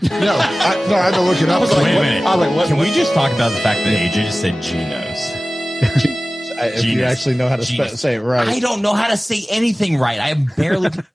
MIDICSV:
0, 0, Header, 1, 3, 480
1, 0, Start_track
1, 0, Key_signature, 4, "major"
1, 0, Tempo, 383632
1, 131, Time_signature, 6, 3, 24, 8
1, 13656, End_track
2, 0, Start_track
2, 0, Title_t, "Fiddle"
2, 0, Program_c, 0, 110
2, 137, Note_on_c, 0, 68, 77
2, 632, Note_on_c, 0, 75, 81
2, 650, Note_off_c, 0, 68, 0
2, 862, Note_on_c, 0, 73, 74
2, 881, Note_off_c, 0, 75, 0
2, 1340, Note_on_c, 0, 71, 75
2, 1359, Note_off_c, 0, 73, 0
2, 1580, Note_on_c, 0, 75, 87
2, 1599, Note_off_c, 0, 71, 0
2, 1723, Note_off_c, 0, 75, 0
2, 1723, Note_on_c, 0, 75, 46
2, 1818, Note_on_c, 0, 73, 76
2, 1837, Note_off_c, 0, 75, 0
2, 2287, Note_on_c, 0, 71, 82
2, 2306, Note_off_c, 0, 73, 0
2, 2783, Note_on_c, 0, 69, 77
2, 2802, Note_off_c, 0, 71, 0
2, 3007, Note_off_c, 0, 69, 0
2, 3012, Note_on_c, 0, 68, 76
2, 3457, Note_off_c, 0, 68, 0
2, 3507, Note_on_c, 0, 75, 84
2, 3735, Note_on_c, 0, 73, 91
2, 3753, Note_off_c, 0, 75, 0
2, 3992, Note_on_c, 0, 71, 78
2, 4010, Note_off_c, 0, 73, 0
2, 4210, Note_on_c, 0, 75, 85
2, 4229, Note_off_c, 0, 71, 0
2, 4457, Note_on_c, 0, 76, 89
2, 4475, Note_off_c, 0, 75, 0
2, 5421, Note_off_c, 0, 76, 0
2, 5888, Note_on_c, 0, 76, 74
2, 9721, Note_off_c, 0, 76, 0
2, 13656, End_track
3, 0, Start_track
3, 0, Title_t, "Steel-string acoustic guitar"
3, 0, Program_c, 1, 25
3, 131, Note_on_c, 1, 52, 72
3, 133, Note_on_c, 1, 56, 76
3, 139, Note_on_c, 1, 59, 64
3, 144, Note_on_c, 1, 64, 69
3, 366, Note_off_c, 1, 52, 0
3, 378, Note_off_c, 1, 56, 0
3, 381, Note_off_c, 1, 59, 0
3, 381, Note_on_c, 1, 52, 49
3, 390, Note_off_c, 1, 64, 0
3, 393, Note_on_c, 1, 56, 55
3, 396, Note_on_c, 1, 59, 50
3, 406, Note_on_c, 1, 64, 55
3, 589, Note_off_c, 1, 52, 0
3, 601, Note_off_c, 1, 56, 0
3, 604, Note_on_c, 1, 52, 49
3, 608, Note_off_c, 1, 59, 0
3, 613, Note_off_c, 1, 64, 0
3, 616, Note_on_c, 1, 56, 56
3, 623, Note_on_c, 1, 59, 60
3, 628, Note_on_c, 1, 64, 61
3, 828, Note_off_c, 1, 52, 0
3, 832, Note_off_c, 1, 56, 0
3, 841, Note_off_c, 1, 59, 0
3, 843, Note_on_c, 1, 52, 66
3, 846, Note_off_c, 1, 64, 0
3, 847, Note_on_c, 1, 56, 69
3, 856, Note_on_c, 1, 59, 70
3, 861, Note_on_c, 1, 64, 82
3, 1071, Note_off_c, 1, 52, 0
3, 1083, Note_off_c, 1, 56, 0
3, 1086, Note_on_c, 1, 52, 51
3, 1089, Note_off_c, 1, 59, 0
3, 1094, Note_off_c, 1, 64, 0
3, 1098, Note_on_c, 1, 56, 43
3, 1104, Note_on_c, 1, 59, 53
3, 1109, Note_on_c, 1, 64, 55
3, 1304, Note_off_c, 1, 52, 0
3, 1317, Note_off_c, 1, 56, 0
3, 1319, Note_on_c, 1, 52, 42
3, 1324, Note_off_c, 1, 59, 0
3, 1328, Note_off_c, 1, 64, 0
3, 1332, Note_on_c, 1, 56, 53
3, 1339, Note_on_c, 1, 59, 41
3, 1343, Note_on_c, 1, 64, 50
3, 1556, Note_off_c, 1, 52, 0
3, 1559, Note_off_c, 1, 56, 0
3, 1561, Note_on_c, 1, 54, 73
3, 1564, Note_on_c, 1, 57, 61
3, 1567, Note_off_c, 1, 59, 0
3, 1569, Note_off_c, 1, 64, 0
3, 1573, Note_on_c, 1, 61, 74
3, 1575, Note_on_c, 1, 66, 74
3, 1792, Note_off_c, 1, 54, 0
3, 1800, Note_off_c, 1, 57, 0
3, 1807, Note_on_c, 1, 54, 48
3, 1809, Note_off_c, 1, 61, 0
3, 1815, Note_off_c, 1, 66, 0
3, 1815, Note_on_c, 1, 57, 49
3, 1824, Note_on_c, 1, 61, 62
3, 1830, Note_on_c, 1, 66, 52
3, 2021, Note_off_c, 1, 54, 0
3, 2034, Note_off_c, 1, 57, 0
3, 2036, Note_on_c, 1, 54, 48
3, 2039, Note_off_c, 1, 61, 0
3, 2048, Note_off_c, 1, 66, 0
3, 2049, Note_on_c, 1, 57, 57
3, 2054, Note_on_c, 1, 61, 51
3, 2063, Note_on_c, 1, 66, 64
3, 2251, Note_off_c, 1, 54, 0
3, 2256, Note_off_c, 1, 57, 0
3, 2260, Note_off_c, 1, 61, 0
3, 2266, Note_on_c, 1, 54, 59
3, 2269, Note_off_c, 1, 66, 0
3, 2271, Note_on_c, 1, 57, 74
3, 2275, Note_on_c, 1, 61, 72
3, 2284, Note_on_c, 1, 66, 82
3, 2514, Note_off_c, 1, 54, 0
3, 2526, Note_off_c, 1, 57, 0
3, 2529, Note_on_c, 1, 54, 47
3, 2530, Note_off_c, 1, 61, 0
3, 2535, Note_off_c, 1, 66, 0
3, 2541, Note_on_c, 1, 57, 49
3, 2549, Note_on_c, 1, 61, 49
3, 2557, Note_on_c, 1, 66, 52
3, 2746, Note_off_c, 1, 54, 0
3, 2753, Note_off_c, 1, 57, 0
3, 2759, Note_off_c, 1, 61, 0
3, 2761, Note_on_c, 1, 54, 44
3, 2768, Note_on_c, 1, 57, 53
3, 2769, Note_off_c, 1, 66, 0
3, 2774, Note_on_c, 1, 61, 49
3, 2784, Note_on_c, 1, 66, 50
3, 2981, Note_off_c, 1, 54, 0
3, 2986, Note_on_c, 1, 52, 73
3, 2991, Note_off_c, 1, 57, 0
3, 2996, Note_off_c, 1, 61, 0
3, 2996, Note_on_c, 1, 56, 68
3, 3001, Note_on_c, 1, 59, 74
3, 3004, Note_off_c, 1, 66, 0
3, 3009, Note_on_c, 1, 64, 75
3, 3239, Note_off_c, 1, 52, 0
3, 3250, Note_off_c, 1, 56, 0
3, 3253, Note_off_c, 1, 59, 0
3, 3254, Note_on_c, 1, 52, 50
3, 3256, Note_off_c, 1, 64, 0
3, 3263, Note_on_c, 1, 56, 53
3, 3268, Note_on_c, 1, 59, 55
3, 3273, Note_on_c, 1, 64, 58
3, 3470, Note_off_c, 1, 52, 0
3, 3476, Note_off_c, 1, 56, 0
3, 3484, Note_off_c, 1, 59, 0
3, 3485, Note_on_c, 1, 52, 47
3, 3491, Note_off_c, 1, 64, 0
3, 3491, Note_on_c, 1, 56, 56
3, 3499, Note_on_c, 1, 59, 55
3, 3506, Note_on_c, 1, 64, 53
3, 3707, Note_off_c, 1, 52, 0
3, 3707, Note_off_c, 1, 56, 0
3, 3716, Note_off_c, 1, 59, 0
3, 3717, Note_off_c, 1, 64, 0
3, 3722, Note_on_c, 1, 52, 64
3, 3722, Note_on_c, 1, 56, 70
3, 3731, Note_on_c, 1, 59, 76
3, 3732, Note_on_c, 1, 64, 79
3, 3950, Note_off_c, 1, 52, 0
3, 3958, Note_off_c, 1, 56, 0
3, 3965, Note_on_c, 1, 52, 46
3, 3969, Note_off_c, 1, 59, 0
3, 3972, Note_off_c, 1, 64, 0
3, 3973, Note_on_c, 1, 56, 45
3, 3984, Note_on_c, 1, 59, 50
3, 3987, Note_on_c, 1, 64, 52
3, 4172, Note_off_c, 1, 52, 0
3, 4187, Note_off_c, 1, 56, 0
3, 4188, Note_on_c, 1, 52, 47
3, 4194, Note_off_c, 1, 59, 0
3, 4201, Note_off_c, 1, 64, 0
3, 4202, Note_on_c, 1, 56, 43
3, 4209, Note_on_c, 1, 59, 49
3, 4216, Note_on_c, 1, 64, 47
3, 4418, Note_off_c, 1, 52, 0
3, 4427, Note_off_c, 1, 56, 0
3, 4428, Note_off_c, 1, 59, 0
3, 4433, Note_on_c, 1, 52, 73
3, 4442, Note_on_c, 1, 56, 71
3, 4443, Note_off_c, 1, 64, 0
3, 4443, Note_on_c, 1, 59, 72
3, 4452, Note_on_c, 1, 66, 70
3, 4682, Note_off_c, 1, 52, 0
3, 4687, Note_off_c, 1, 56, 0
3, 4693, Note_off_c, 1, 59, 0
3, 4697, Note_on_c, 1, 52, 47
3, 4698, Note_off_c, 1, 66, 0
3, 4702, Note_on_c, 1, 56, 57
3, 4711, Note_on_c, 1, 59, 50
3, 4718, Note_on_c, 1, 66, 54
3, 4901, Note_off_c, 1, 52, 0
3, 4910, Note_off_c, 1, 56, 0
3, 4914, Note_off_c, 1, 59, 0
3, 4916, Note_on_c, 1, 52, 48
3, 4924, Note_off_c, 1, 66, 0
3, 4925, Note_on_c, 1, 56, 49
3, 4929, Note_on_c, 1, 59, 52
3, 4939, Note_on_c, 1, 66, 53
3, 5143, Note_off_c, 1, 52, 0
3, 5152, Note_off_c, 1, 56, 0
3, 5158, Note_on_c, 1, 52, 76
3, 5160, Note_off_c, 1, 59, 0
3, 5165, Note_off_c, 1, 66, 0
3, 5167, Note_on_c, 1, 56, 73
3, 5175, Note_on_c, 1, 59, 74
3, 5181, Note_on_c, 1, 66, 76
3, 5393, Note_off_c, 1, 52, 0
3, 5400, Note_off_c, 1, 56, 0
3, 5408, Note_on_c, 1, 52, 52
3, 5412, Note_off_c, 1, 59, 0
3, 5413, Note_off_c, 1, 66, 0
3, 5415, Note_on_c, 1, 56, 52
3, 5427, Note_on_c, 1, 59, 49
3, 5428, Note_on_c, 1, 66, 54
3, 5628, Note_off_c, 1, 52, 0
3, 5638, Note_off_c, 1, 56, 0
3, 5643, Note_on_c, 1, 52, 54
3, 5647, Note_off_c, 1, 59, 0
3, 5649, Note_off_c, 1, 66, 0
3, 5653, Note_on_c, 1, 56, 42
3, 5662, Note_on_c, 1, 59, 60
3, 5664, Note_on_c, 1, 66, 61
3, 5811, Note_off_c, 1, 52, 0
3, 5826, Note_on_c, 1, 52, 82
3, 5875, Note_off_c, 1, 56, 0
3, 5886, Note_off_c, 1, 59, 0
3, 5888, Note_off_c, 1, 66, 0
3, 5890, Note_on_c, 1, 56, 76
3, 5939, Note_on_c, 1, 59, 73
3, 5987, Note_on_c, 1, 66, 77
3, 10616, Note_off_c, 1, 52, 0
3, 10648, Note_off_c, 1, 56, 0
3, 10672, Note_off_c, 1, 59, 0
3, 10696, Note_off_c, 1, 66, 0
3, 13656, End_track
0, 0, End_of_file